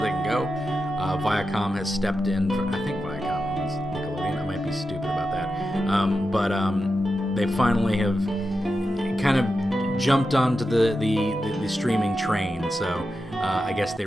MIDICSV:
0, 0, Header, 1, 2, 480
1, 0, Start_track
1, 0, Tempo, 361228
1, 1863, Time_signature, 4, 2, 24, 8
1, 18565, End_track
2, 0, Start_track
2, 0, Title_t, "Hollow-body jazz guitar"
2, 0, Program_c, 0, 26
2, 0, Note_on_c, 0, 50, 62
2, 0, Note_on_c, 0, 52, 47
2, 0, Note_on_c, 0, 66, 84
2, 260, Note_on_c, 0, 64, 40
2, 394, Note_off_c, 0, 50, 0
2, 409, Note_off_c, 0, 64, 0
2, 410, Note_on_c, 0, 50, 58
2, 425, Note_on_c, 0, 64, 81
2, 745, Note_off_c, 0, 64, 0
2, 745, Note_on_c, 0, 62, 74
2, 879, Note_off_c, 0, 66, 0
2, 888, Note_off_c, 0, 50, 0
2, 895, Note_on_c, 0, 66, 75
2, 904, Note_on_c, 0, 50, 62
2, 1384, Note_off_c, 0, 50, 0
2, 1390, Note_off_c, 0, 62, 0
2, 1399, Note_on_c, 0, 50, 65
2, 1568, Note_off_c, 0, 66, 0
2, 1586, Note_on_c, 0, 66, 66
2, 1683, Note_off_c, 0, 66, 0
2, 1688, Note_on_c, 0, 67, 90
2, 1850, Note_off_c, 0, 50, 0
2, 1862, Note_off_c, 0, 52, 0
2, 1879, Note_on_c, 0, 43, 67
2, 2340, Note_off_c, 0, 43, 0
2, 2356, Note_on_c, 0, 43, 62
2, 2824, Note_off_c, 0, 43, 0
2, 2840, Note_on_c, 0, 43, 65
2, 3301, Note_off_c, 0, 67, 0
2, 3315, Note_on_c, 0, 47, 58
2, 3322, Note_on_c, 0, 71, 85
2, 3496, Note_off_c, 0, 71, 0
2, 3618, Note_off_c, 0, 47, 0
2, 3624, Note_on_c, 0, 69, 104
2, 3641, Note_on_c, 0, 48, 59
2, 3770, Note_off_c, 0, 43, 0
2, 3783, Note_off_c, 0, 48, 0
2, 3788, Note_on_c, 0, 50, 61
2, 3797, Note_on_c, 0, 54, 46
2, 3802, Note_on_c, 0, 60, 44
2, 3819, Note_on_c, 0, 64, 43
2, 4098, Note_off_c, 0, 64, 0
2, 4104, Note_on_c, 0, 64, 43
2, 4238, Note_off_c, 0, 50, 0
2, 4244, Note_on_c, 0, 50, 63
2, 4269, Note_off_c, 0, 69, 0
2, 4275, Note_on_c, 0, 66, 92
2, 4727, Note_off_c, 0, 50, 0
2, 4733, Note_off_c, 0, 64, 0
2, 4733, Note_on_c, 0, 50, 63
2, 4738, Note_on_c, 0, 64, 71
2, 5201, Note_off_c, 0, 50, 0
2, 5217, Note_on_c, 0, 50, 67
2, 5228, Note_off_c, 0, 66, 0
2, 5247, Note_on_c, 0, 69, 85
2, 5542, Note_off_c, 0, 69, 0
2, 5547, Note_on_c, 0, 66, 83
2, 5645, Note_off_c, 0, 66, 0
2, 5678, Note_off_c, 0, 50, 0
2, 5688, Note_off_c, 0, 54, 0
2, 5691, Note_off_c, 0, 60, 0
2, 5694, Note_on_c, 0, 50, 65
2, 5698, Note_off_c, 0, 64, 0
2, 5743, Note_on_c, 0, 64, 80
2, 6050, Note_off_c, 0, 64, 0
2, 6050, Note_on_c, 0, 62, 77
2, 6164, Note_off_c, 0, 50, 0
2, 6180, Note_on_c, 0, 50, 60
2, 6202, Note_off_c, 0, 62, 0
2, 6210, Note_on_c, 0, 64, 85
2, 6661, Note_off_c, 0, 50, 0
2, 6675, Note_on_c, 0, 50, 62
2, 6697, Note_on_c, 0, 66, 69
2, 7135, Note_on_c, 0, 52, 55
2, 7156, Note_off_c, 0, 64, 0
2, 7436, Note_off_c, 0, 52, 0
2, 7441, Note_on_c, 0, 54, 59
2, 7607, Note_on_c, 0, 43, 63
2, 7608, Note_off_c, 0, 50, 0
2, 7609, Note_off_c, 0, 54, 0
2, 7614, Note_on_c, 0, 55, 49
2, 7631, Note_on_c, 0, 57, 52
2, 7637, Note_on_c, 0, 65, 47
2, 7639, Note_off_c, 0, 66, 0
2, 7648, Note_on_c, 0, 69, 55
2, 7932, Note_off_c, 0, 65, 0
2, 7937, Note_on_c, 0, 65, 53
2, 8103, Note_off_c, 0, 43, 0
2, 8109, Note_on_c, 0, 43, 63
2, 8116, Note_off_c, 0, 69, 0
2, 8121, Note_on_c, 0, 69, 46
2, 8416, Note_off_c, 0, 65, 0
2, 8422, Note_on_c, 0, 65, 50
2, 8574, Note_off_c, 0, 43, 0
2, 8579, Note_on_c, 0, 43, 63
2, 9050, Note_off_c, 0, 43, 0
2, 9055, Note_on_c, 0, 43, 67
2, 9367, Note_off_c, 0, 69, 0
2, 9373, Note_on_c, 0, 69, 53
2, 9534, Note_off_c, 0, 43, 0
2, 9540, Note_on_c, 0, 43, 62
2, 9547, Note_off_c, 0, 69, 0
2, 9552, Note_on_c, 0, 69, 36
2, 9582, Note_off_c, 0, 65, 0
2, 9586, Note_off_c, 0, 55, 0
2, 9861, Note_on_c, 0, 65, 40
2, 9997, Note_off_c, 0, 43, 0
2, 10003, Note_on_c, 0, 43, 62
2, 10009, Note_off_c, 0, 69, 0
2, 10014, Note_on_c, 0, 69, 40
2, 10333, Note_off_c, 0, 65, 0
2, 10339, Note_on_c, 0, 65, 40
2, 10508, Note_off_c, 0, 43, 0
2, 10514, Note_on_c, 0, 43, 64
2, 10957, Note_off_c, 0, 43, 0
2, 10973, Note_on_c, 0, 43, 69
2, 10998, Note_off_c, 0, 69, 0
2, 11003, Note_on_c, 0, 69, 78
2, 11309, Note_off_c, 0, 69, 0
2, 11309, Note_on_c, 0, 67, 79
2, 11431, Note_off_c, 0, 43, 0
2, 11446, Note_off_c, 0, 65, 0
2, 11447, Note_on_c, 0, 43, 69
2, 11487, Note_off_c, 0, 57, 0
2, 11497, Note_on_c, 0, 65, 84
2, 11769, Note_on_c, 0, 57, 45
2, 11913, Note_off_c, 0, 43, 0
2, 11929, Note_on_c, 0, 43, 66
2, 11936, Note_off_c, 0, 67, 0
2, 11942, Note_on_c, 0, 69, 91
2, 12396, Note_off_c, 0, 43, 0
2, 12412, Note_on_c, 0, 43, 64
2, 12413, Note_off_c, 0, 69, 0
2, 12418, Note_on_c, 0, 67, 88
2, 12439, Note_off_c, 0, 65, 0
2, 12604, Note_off_c, 0, 67, 0
2, 12736, Note_on_c, 0, 69, 85
2, 12899, Note_on_c, 0, 47, 58
2, 12905, Note_off_c, 0, 69, 0
2, 12914, Note_on_c, 0, 71, 87
2, 13207, Note_off_c, 0, 47, 0
2, 13213, Note_on_c, 0, 48, 59
2, 13356, Note_off_c, 0, 43, 0
2, 13380, Note_off_c, 0, 48, 0
2, 13381, Note_off_c, 0, 57, 0
2, 13385, Note_on_c, 0, 50, 63
2, 13388, Note_off_c, 0, 71, 0
2, 13402, Note_on_c, 0, 54, 43
2, 13409, Note_on_c, 0, 60, 43
2, 13410, Note_on_c, 0, 72, 83
2, 13419, Note_on_c, 0, 64, 37
2, 13708, Note_off_c, 0, 64, 0
2, 13713, Note_on_c, 0, 64, 41
2, 13840, Note_off_c, 0, 50, 0
2, 13856, Note_on_c, 0, 50, 61
2, 14183, Note_off_c, 0, 64, 0
2, 14188, Note_on_c, 0, 64, 40
2, 14332, Note_off_c, 0, 50, 0
2, 14348, Note_on_c, 0, 50, 64
2, 14814, Note_off_c, 0, 50, 0
2, 14830, Note_on_c, 0, 50, 64
2, 14833, Note_off_c, 0, 72, 0
2, 14838, Note_on_c, 0, 71, 85
2, 15138, Note_off_c, 0, 71, 0
2, 15184, Note_on_c, 0, 69, 87
2, 15285, Note_off_c, 0, 50, 0
2, 15293, Note_off_c, 0, 54, 0
2, 15295, Note_off_c, 0, 60, 0
2, 15302, Note_on_c, 0, 52, 59
2, 15314, Note_on_c, 0, 55, 46
2, 15321, Note_on_c, 0, 62, 44
2, 15329, Note_off_c, 0, 64, 0
2, 15329, Note_off_c, 0, 69, 0
2, 15329, Note_on_c, 0, 67, 83
2, 15619, Note_off_c, 0, 62, 0
2, 15634, Note_on_c, 0, 62, 41
2, 15785, Note_off_c, 0, 52, 0
2, 15791, Note_on_c, 0, 52, 60
2, 15799, Note_on_c, 0, 66, 83
2, 16127, Note_off_c, 0, 67, 0
2, 16127, Note_on_c, 0, 64, 66
2, 16264, Note_off_c, 0, 52, 0
2, 16269, Note_on_c, 0, 52, 64
2, 16578, Note_off_c, 0, 66, 0
2, 16730, Note_off_c, 0, 52, 0
2, 16735, Note_on_c, 0, 52, 67
2, 16761, Note_off_c, 0, 64, 0
2, 16782, Note_on_c, 0, 71, 85
2, 17050, Note_off_c, 0, 71, 0
2, 17055, Note_on_c, 0, 69, 89
2, 17207, Note_off_c, 0, 55, 0
2, 17210, Note_on_c, 0, 45, 68
2, 17214, Note_off_c, 0, 62, 0
2, 17214, Note_on_c, 0, 67, 78
2, 17221, Note_off_c, 0, 52, 0
2, 17221, Note_on_c, 0, 52, 43
2, 17225, Note_off_c, 0, 69, 0
2, 17228, Note_on_c, 0, 61, 43
2, 17682, Note_off_c, 0, 45, 0
2, 17697, Note_on_c, 0, 45, 65
2, 17706, Note_on_c, 0, 66, 79
2, 17999, Note_off_c, 0, 67, 0
2, 18005, Note_on_c, 0, 64, 65
2, 18165, Note_off_c, 0, 45, 0
2, 18181, Note_on_c, 0, 45, 66
2, 18489, Note_off_c, 0, 66, 0
2, 18565, Note_off_c, 0, 45, 0
2, 18565, Note_off_c, 0, 52, 0
2, 18565, Note_off_c, 0, 61, 0
2, 18565, Note_off_c, 0, 64, 0
2, 18565, End_track
0, 0, End_of_file